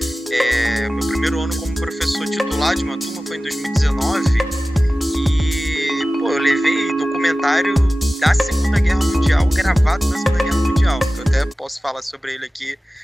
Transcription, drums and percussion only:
0.01 open hi-hat medium
0.01 shaker medium
0.16 shaker soft
0.26 closed hi-hat medium
0.26 shaker soft
0.40 cross-stick loud
0.40 closed hi-hat soft
0.40 shaker soft
0.51 open hi-hat medium
0.51 shaker medium
0.65 closed hi-hat soft
0.65 shaker soft
0.76 closed hi-hat medium
0.76 shaker medium
1.01 open hi-hat medium
1.01 shaker medium
1.15 closed hi-hat soft
1.15 shaker soft
1.26 closed hi-hat medium
1.26 shaker soft
1.51 open hi-hat medium
1.51 shaker medium
1.65 closed hi-hat soft
1.65 shaker soft
1.76 closed hi-hat medium
1.76 shaker medium
1.91 shaker soft
2.01 open hi-hat medium
2.01 shaker medium
2.16 shaker soft
2.26 closed hi-hat medium
2.26 shaker medium
2.40 cross-stick loud
2.40 closed hi-hat soft
2.40 shaker soft
2.51 open hi-hat medium
2.51 shaker loud
2.65 closed hi-hat soft
2.65 shaker soft
2.76 closed hi-hat medium
2.76 shaker medium
3.01 open hi-hat medium
3.01 shaker medium
3.15 closed hi-hat soft
3.15 shaker soft
3.26 closed hi-hat medium
3.26 shaker medium
3.51 open hi-hat medium
3.51 shaker loud
3.65 closed hi-hat soft
3.65 shaker soft
3.76 kick loud
3.76 closed hi-hat medium
3.76 shaker medium
3.90 shaker soft
4.01 open hi-hat medium
4.01 shaker loud
4.15 shaker soft
4.26 kick loud
4.26 closed hi-hat medium
4.26 shaker medium
4.40 cross-stick loud
4.40 closed hi-hat soft
4.40 shaker soft
4.51 open hi-hat medium
4.51 shaker loud
4.65 closed hi-hat soft
4.65 shaker soft
4.76 kick loud
4.76 closed hi-hat medium
4.76 shaker medium
5.01 open hi-hat medium
5.01 shaker loud
5.15 closed hi-hat soft
5.15 shaker soft
5.26 kick loud
5.26 closed hi-hat medium
5.26 shaker medium
5.40 kick medium
5.51 open hi-hat medium
5.51 shaker loud
5.65 closed hi-hat soft
5.65 shaker soft
7.76 kick loud
7.76 closed hi-hat medium
7.76 shaker medium
7.90 closed hi-hat soft
7.90 shaker soft
8.01 open hi-hat medium
8.01 shaker medium
8.15 shaker soft
8.26 kick loud
8.26 closed hi-hat medium
8.26 shaker medium
8.40 cross-stick loud
8.40 closed hi-hat soft
8.40 shaker soft
8.51 open hi-hat medium
8.51 shaker medium
8.65 closed hi-hat soft
8.65 shaker soft
8.76 kick loud
8.76 closed hi-hat medium
8.76 shaker medium
8.90 closed hi-hat soft
9.01 open hi-hat medium
9.01 shaker medium
9.15 closed hi-hat soft
9.15 shaker soft
9.26 kick loud
9.26 closed hi-hat medium
9.26 shaker medium
9.40 kick medium
9.40 closed hi-hat soft
9.51 open hi-hat medium
9.51 shaker medium
9.65 closed hi-hat soft
9.65 shaker soft
9.76 kick loud
9.76 closed hi-hat medium
9.76 shaker medium
9.90 closed hi-hat soft
9.90 shaker soft
10.01 open hi-hat medium
10.01 shaker loud
10.16 shaker soft
10.26 kick loud
10.26 cross-stick medium
10.26 closed hi-hat medium
10.26 shaker medium
10.40 cross-stick loud
10.40 closed hi-hat soft
10.40 shaker soft
10.51 open hi-hat medium
10.51 shaker loud
10.65 closed hi-hat soft
10.65 shaker soft
10.76 kick loud
10.76 closed hi-hat medium
10.76 shaker medium
10.90 closed hi-hat soft
11.01 kick medium
11.01 cross-stick medium
11.01 open hi-hat medium
11.01 shaker loud
11.15 closed hi-hat soft
11.15 shaker soft
11.26 kick loud
11.26 closed hi-hat medium
11.26 shaker medium
11.40 closed hi-hat soft

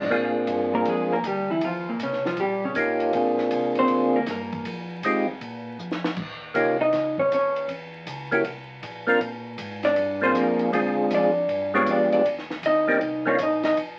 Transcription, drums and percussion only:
0.10 kick soft
0.47 kick soft
0.47 hi-hat pedal medium
0.47 ride medium
0.85 kick soft
0.85 ride medium
1.24 kick soft
1.24 hi-hat pedal medium
1.24 ride medium
1.61 kick soft
1.61 ride medium
2.00 kick soft
2.00 hi-hat pedal medium
2.00 ride medium
2.13 snare soft
2.25 snare soft
2.37 kick soft
2.37 ride medium
2.75 kick soft
2.75 hi-hat pedal medium
2.75 ride medium
3.00 ride medium
3.13 kick soft
3.13 ride medium
3.38 snare soft
3.51 kick soft
3.51 hi-hat pedal medium
3.51 ride medium
3.75 ride medium
3.88 kick soft
3.88 ride medium
4.26 kick soft
4.26 snare soft
4.26 hi-hat pedal medium
4.26 ride medium
4.53 kick medium
4.53 ride medium
4.65 kick soft
4.65 ride medium
5.03 kick soft
5.03 hi-hat pedal medium
5.03 ride medium
5.41 kick soft
5.41 ride medium
5.79 hi-hat pedal medium
5.91 snare medium
6.04 snare medium
6.16 kick medium
6.16 crash medium
6.55 kick soft
6.55 hi-hat pedal medium
6.55 ride medium
6.93 kick soft
6.93 snare soft
6.93 ride medium
7.18 kick medium
7.31 kick soft
7.31 hi-hat pedal medium
7.31 ride medium
7.56 ride medium
7.69 kick soft
7.69 ride medium
8.07 kick soft
8.07 hi-hat pedal medium
8.07 ride medium
8.32 ride medium
8.45 kick soft
8.45 ride medium
8.83 kick soft
8.83 hi-hat pedal medium
8.83 ride medium
9.21 kick soft
9.21 ride medium
9.58 kick soft
9.58 hi-hat pedal medium
9.58 ride medium
9.83 snare soft
9.83 ride medium
9.96 kick soft
9.96 ride medium
10.35 kick soft
10.35 hi-hat pedal medium
10.35 ride medium
10.59 ride medium
10.73 kick soft
10.73 ride medium
11.11 kick soft
11.11 hi-hat pedal medium
11.11 ride medium
11.49 kick soft
11.49 ride medium
11.86 kick soft
11.86 hi-hat pedal medium
11.86 ride medium
12.12 ride soft
12.25 kick soft
12.25 ride medium
12.39 snare soft
12.50 snare soft
12.63 kick soft
12.63 hi-hat pedal medium
12.63 ride medium
13.01 kick soft
13.01 ride medium
13.39 kick soft
13.39 hi-hat pedal medium
13.39 ride medium
13.63 snare medium
13.63 ride medium
13.77 kick soft
13.77 ride medium

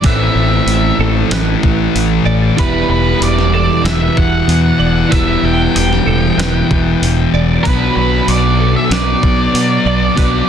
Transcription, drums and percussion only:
0.04 kick loud
0.04 open hi-hat medium
0.68 open hi-hat medium
1.31 snare loud
1.31 open hi-hat medium
1.63 kick medium
1.96 open hi-hat soft
2.58 kick loud
2.58 open hi-hat medium
3.22 open hi-hat medium
3.39 snare soft
3.85 snare loud
3.85 open hi-hat medium
4.17 kick medium
4.49 open hi-hat medium
5.12 kick loud
5.12 open hi-hat medium
5.76 open hi-hat medium
5.93 snare soft
6.39 snare loud
6.39 open hi-hat medium
6.71 kick medium
7.03 open hi-hat medium
7.65 kick loud
7.65 open hi-hat soft
8.28 open hi-hat medium
8.91 snare loud
8.91 open hi-hat medium
9.23 kick medium
9.55 open hi-hat medium
10.17 kick loud
10.17 open hi-hat medium

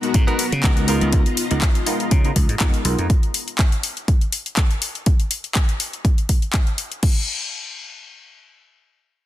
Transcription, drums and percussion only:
0.03 closed hi-hat soft
0.14 kick loud
0.14 closed hi-hat medium
0.28 closed hi-hat soft
0.39 open hi-hat loud
0.52 closed hi-hat soft
0.63 kick loud
0.63 clap loud
0.63 closed hi-hat medium
0.77 closed hi-hat soft
0.88 open hi-hat loud
1.01 closed hi-hat soft
1.13 kick loud
1.13 closed hi-hat medium
1.26 closed hi-hat soft
1.37 open hi-hat loud
1.51 closed hi-hat soft
1.62 kick loud
1.62 clap loud
1.62 closed hi-hat medium
1.75 closed hi-hat soft
1.87 open hi-hat loud
2.00 closed hi-hat soft
2.11 kick loud
2.11 closed hi-hat medium
2.25 closed hi-hat soft
2.36 kick medium
2.36 open hi-hat loud
2.49 closed hi-hat soft
2.60 kick loud
2.60 clap loud
2.60 closed hi-hat medium
2.74 closed hi-hat soft
2.85 open hi-hat loud
2.99 closed hi-hat soft
3.10 kick loud
3.10 closed hi-hat medium
3.23 closed hi-hat soft
3.34 open hi-hat loud
3.48 closed hi-hat soft
3.59 kick loud
3.59 clap loud
3.59 closed hi-hat medium
3.72 closed hi-hat soft
3.83 open hi-hat loud
3.97 closed hi-hat soft
4.08 kick loud
4.08 closed hi-hat medium
4.21 closed hi-hat soft
4.32 open hi-hat loud
4.46 closed hi-hat soft
4.57 kick loud
4.57 clap loud
4.57 closed hi-hat medium
4.71 closed hi-hat soft
4.82 open hi-hat loud
4.95 closed hi-hat soft
5.06 kick loud
5.06 closed hi-hat medium
5.20 closed hi-hat soft
5.31 open hi-hat loud
5.44 closed hi-hat soft
5.55 kick loud
5.55 clap loud
5.55 closed hi-hat medium
5.69 closed hi-hat soft
5.80 open hi-hat loud
5.93 closed hi-hat soft
6.05 kick loud
6.05 closed hi-hat medium
6.18 closed hi-hat soft
6.29 kick medium
6.29 open hi-hat loud
6.42 closed hi-hat soft
6.53 kick loud
6.53 clap loud
6.53 closed hi-hat medium
6.67 closed hi-hat soft
6.78 open hi-hat loud
6.92 closed hi-hat soft
7.03 kick loud
7.03 crash medium

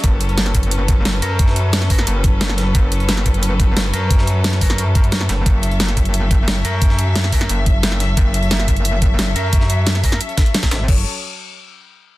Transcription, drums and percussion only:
0.04 kick loud
0.04 closed hi-hat medium
0.21 closed hi-hat medium
0.29 closed hi-hat soft
0.38 snare loud
0.38 closed hi-hat medium
0.46 snare soft
0.46 closed hi-hat soft
0.54 kick medium
0.54 closed hi-hat medium
0.63 closed hi-hat soft
0.71 closed hi-hat medium
0.71 closed hi-hat loud
0.88 kick loud
0.88 closed hi-hat medium
1.05 snare loud
1.05 closed hi-hat medium
1.22 closed hi-hat medium
1.39 kick loud
1.39 closed hi-hat medium
1.48 snare soft
1.56 closed hi-hat medium
1.73 snare loud
1.73 closed hi-hat medium
1.73 closed hi-hat loud
1.82 snare soft
1.82 closed hi-hat soft
1.90 kick medium
1.90 closed hi-hat medium
1.90 open hi-hat medium
1.99 snare medium
1.99 closed hi-hat soft
2.07 closed hi-hat medium
2.24 kick loud
2.24 closed hi-hat medium
2.41 snare loud
2.41 closed hi-hat medium
2.49 snare medium
2.58 snare soft
2.58 closed hi-hat medium
2.75 kick loud
2.75 closed hi-hat medium
2.92 closed hi-hat medium
3.00 closed hi-hat soft
3.09 snare loud
3.09 closed hi-hat medium
3.17 snare soft
3.17 closed hi-hat soft
3.26 kick medium
3.26 closed hi-hat medium
3.34 closed hi-hat soft
3.43 closed hi-hat medium
3.60 kick loud
3.60 closed hi-hat medium
3.77 snare loud
3.77 closed hi-hat medium
3.94 closed hi-hat medium
4.10 kick loud
4.10 closed hi-hat medium
4.19 snare soft
4.27 closed hi-hat medium
4.44 snare loud
4.44 closed hi-hat medium
4.53 snare soft
4.53 closed hi-hat soft
4.61 kick medium
4.61 closed hi-hat medium
4.61 open hi-hat medium
4.70 snare medium
4.70 closed hi-hat soft
4.78 closed hi-hat medium
4.95 kick loud
4.95 closed hi-hat medium
5.04 closed hi-hat soft
5.12 snare loud
5.12 closed hi-hat medium
5.21 snare medium
5.29 snare soft
5.29 closed hi-hat medium
5.46 kick loud
5.46 closed hi-hat medium
5.63 closed hi-hat medium
5.71 closed hi-hat soft
5.80 snare loud
5.80 closed hi-hat medium
5.88 snare soft
5.88 closed hi-hat soft
5.97 kick medium
5.97 closed hi-hat medium
6.05 closed hi-hat soft
6.14 closed hi-hat medium
6.31 kick loud
6.31 closed hi-hat medium
6.48 snare loud
6.48 closed hi-hat medium
6.65 closed hi-hat medium
6.82 kick loud
6.82 closed hi-hat medium
6.90 snare soft
6.99 closed hi-hat medium
7.16 snare loud
7.16 closed hi-hat medium
7.24 snare soft
7.24 closed hi-hat soft
7.32 kick medium
7.32 closed hi-hat medium
7.32 open hi-hat medium
7.41 snare medium
7.41 closed hi-hat soft
7.49 closed hi-hat medium
7.66 kick loud
7.66 closed hi-hat medium
7.83 snare loud
7.83 closed hi-hat medium
7.83 closed hi-hat loud
7.92 snare medium
8.00 snare soft
8.00 closed hi-hat medium
8.17 kick loud
8.17 closed hi-hat loud
8.17 closed hi-hat medium
8.34 closed hi-hat medium
8.43 closed hi-hat soft
8.51 snare loud
8.51 closed hi-hat medium
8.51 closed hi-hat loud
8.60 snare soft
8.60 closed hi-hat soft
8.68 kick medium
8.68 closed hi-hat medium
8.77 closed hi-hat soft
8.85 closed hi-hat medium
8.85 closed hi-hat loud
9.02 kick loud
9.02 closed hi-hat medium
9.19 snare loud
9.19 closed hi-hat loud
9.19 closed hi-hat medium
9.36 closed hi-hat medium
9.53 kick loud
9.53 closed hi-hat medium
9.53 closed hi-hat loud
9.61 snare soft
9.70 closed hi-hat medium
9.86 snare loud
9.86 closed hi-hat medium
9.86 closed hi-hat loud
9.95 snare soft
9.95 closed hi-hat soft
10.04 kick medium
10.04 closed hi-hat medium
10.04 open hi-hat medium
10.12 snare medium
10.12 closed hi-hat soft
10.21 closed hi-hat medium
10.21 closed hi-hat loud
10.29 closed hi-hat soft
10.38 kick loud
10.38 snare loud
10.38 closed hi-hat medium
10.46 closed hi-hat soft
10.54 snare loud
10.54 closed hi-hat medium
10.63 kick medium
10.63 snare loud
10.63 snare medium
10.63 closed hi-hat medium
10.71 snare loud
10.71 closed hi-hat medium
10.88 kick loud
10.88 crash medium

